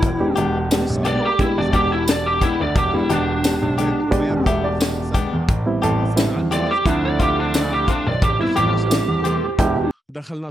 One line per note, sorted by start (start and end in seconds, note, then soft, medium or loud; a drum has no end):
0.00 0.17 E1 medium
0.00 0.35 E4 loud
0.00 kick loud
0.00 closed hi-hat medium
0.20 0.30 E1 soft
0.20 0.63 G#3 medium
0.20 0.64 B3 medium
0.20 0.64 D4 medium
0.20 0.63 G4 medium
0.36 0.79 E1 medium
0.36 0.59 G#3 medium
0.36 0.58 B3 medium
0.36 0.58 D4 medium
0.36 0.57 G4 medium
0.36 closed hi-hat medium
0.71 1.29 G#3 medium
0.71 1.29 B3 medium
0.71 1.29 D4 medium
0.71 1.29 G4 medium
0.71 snare loud
0.71 closed hi-hat medium
0.71 tambourine loud
0.90 1.16 B1 medium
1.05 1.27 G#3 soft
1.05 1.27 B3 soft
1.05 1.26 D4 medium
1.05 1.26 G4 medium
1.05 1.24 D5 medium
1.05 closed hi-hat medium
1.25 1.40 G4 medium
1.39 2.55 G#3 medium
1.39 2.55 B3 medium
1.39 2.55 D4 medium
1.39 1.57 E4 medium
1.39 2.55 G4 medium
1.39 kick medium
1.39 closed hi-hat medium
1.58 2.38 E1 medium
1.58 1.74 D5 medium
1.73 1.95 G#3 soft
1.73 1.95 B3 medium
1.73 1.95 D4 medium
1.73 1.94 G4 medium
1.73 1.91 G4 medium
1.73 kick medium
1.73 closed hi-hat medium
1.93 2.08 E4 medium
2.08 2.26 D5 medium
2.08 snare loud
2.08 closed hi-hat medium
2.08 tambourine loud
2.26 2.42 G4 medium
2.41 2.64 G#3 medium
2.41 2.63 B3 medium
2.41 2.63 D4 medium
2.41 2.60 E4 medium
2.41 2.63 G4 medium
2.41 kick medium
2.41 closed hi-hat medium
2.60 2.73 D2 medium
2.60 2.77 D5 medium
2.75 2.89 E1 medium
2.75 2.95 G4 medium
2.75 kick loud
2.75 closed hi-hat medium
2.93 3.02 E1 soft
2.93 3.37 G#3 medium
2.93 3.37 B3 medium
2.93 3.36 D4 medium
2.93 3.10 E4 medium
2.93 3.37 G4 medium
3.10 3.51 E1 medium
3.10 3.32 G#3 medium
3.10 3.32 B3 medium
3.10 3.31 D4 medium
3.10 4.43 D4 medium
3.10 3.31 G4 medium
3.10 closed hi-hat medium
3.44 4.02 G#3 medium
3.44 4.02 B3 medium
3.44 4.02 D4 medium
3.44 4.02 G4 medium
3.44 snare loud
3.44 closed hi-hat medium
3.44 tambourine loud
3.62 3.89 B1 medium
3.78 4.00 G#3 soft
3.78 4.00 B3 medium
3.78 4.00 D4 medium
3.78 3.99 G4 medium
3.78 closed hi-hat medium
4.11 5.27 G#3 medium
4.11 5.27 B3 medium
4.11 5.27 D4 medium
4.11 5.27 G4 loud
4.11 4.46 D5 medium
4.11 kick medium
4.11 closed hi-hat medium
4.30 5.11 E1 medium
4.46 4.69 G#3 medium
4.46 4.68 B3 medium
4.46 4.68 D4 medium
4.46 4.68 G4 medium
4.46 4.63 E5 medium
4.46 kick medium
4.46 closed hi-hat medium
4.64 5.80 D5 medium
4.80 snare loud
4.80 closed hi-hat medium
4.80 tambourine loud
5.14 5.37 G#3 medium
5.14 5.36 B3 medium
5.14 5.36 D4 medium
5.14 5.36 G4 medium
5.14 kick medium
5.14 closed hi-hat medium
5.33 5.46 E2 medium
5.49 5.63 A1 medium
5.49 kick loud
5.49 closed hi-hat medium
5.66 5.75 A1 soft
5.66 6.09 G3 medium
5.66 6.09 B3 medium
5.66 6.09 C4 medium
5.66 6.10 E4 loud
5.82 6.24 A1 medium
5.82 6.05 E3 medium
5.82 6.04 A3 medium
5.82 6.04 C4 medium
5.82 6.04 G4 medium
5.82 6.33 A4 medium
5.82 closed hi-hat medium
6.16 6.75 G3 medium
6.16 6.75 B3 medium
6.16 6.75 C4 medium
6.16 6.75 E4 medium
6.16 snare loud
6.16 closed hi-hat medium
6.16 tambourine loud
6.36 6.62 E2 medium
6.51 6.73 E3 medium
6.51 6.73 A3 medium
6.51 6.73 C4 medium
6.51 6.72 G4 medium
6.51 6.70 D5 medium
6.51 closed hi-hat medium
6.71 6.86 G4 medium
6.85 7.00 D2 loud
6.85 8.01 F3 medium
6.85 8.01 A3 medium
6.85 8.01 C4 medium
6.85 7.04 D4 medium
6.85 8.01 E4 medium
6.85 kick medium
6.85 closed hi-hat medium
7.03 7.84 D2 medium
7.03 7.20 D5 medium
7.19 7.42 F3 medium
7.19 7.41 A3 medium
7.19 7.41 C4 medium
7.19 7.41 F4 medium
7.19 7.38 G4 medium
7.19 kick medium
7.19 closed hi-hat medium
7.39 7.55 D4 medium
7.54 7.72 D5 medium
7.54 snare loud
7.54 closed hi-hat medium
7.54 tambourine loud
7.73 7.88 G4 medium
7.88 8.10 F3 medium
7.88 8.10 A3 medium
7.88 8.10 C4 medium
7.88 8.06 D4 medium
7.88 8.09 F4 medium
7.88 kick medium
7.88 closed hi-hat medium
8.07 8.19 B1 medium
8.07 8.22 D5 medium
8.22 8.36 A1 medium
8.22 8.40 G4 medium
8.22 kick loud
8.22 closed hi-hat medium
8.40 8.49 A1 soft
8.40 8.83 G3 medium
8.40 8.83 B3 medium
8.40 8.83 C4 medium
8.40 8.83 E4 medium
8.40 8.57 E4 medium
8.56 8.97 A1 medium
8.56 8.78 E3 medium
8.56 8.78 A3 medium
8.56 8.77 C4 medium
8.56 8.77 G4 medium
8.56 9.89 G4 medium
8.56 closed hi-hat medium
8.90 9.48 G3 medium
8.90 9.48 B3 medium
8.90 9.48 C4 medium
8.90 9.48 E4 medium
8.90 snare loud
8.90 closed hi-hat medium
8.90 tambourine loud
9.08 9.35 E2 medium
9.24 9.46 E3 medium
9.24 9.46 A3 medium
9.24 9.46 C4 medium
9.24 9.45 G4 medium
9.24 closed hi-hat medium
9.59 9.73 E1 loud
9.59 9.91 G#3 medium
9.59 9.91 B3 medium
9.59 9.91 D4 medium
9.59 9.75 E4 medium
9.59 9.91 G5 loud
9.59 kick medium
9.59 closed hi-hat medium
9.76 9.90 E1 medium
9.76 9.91 G4 medium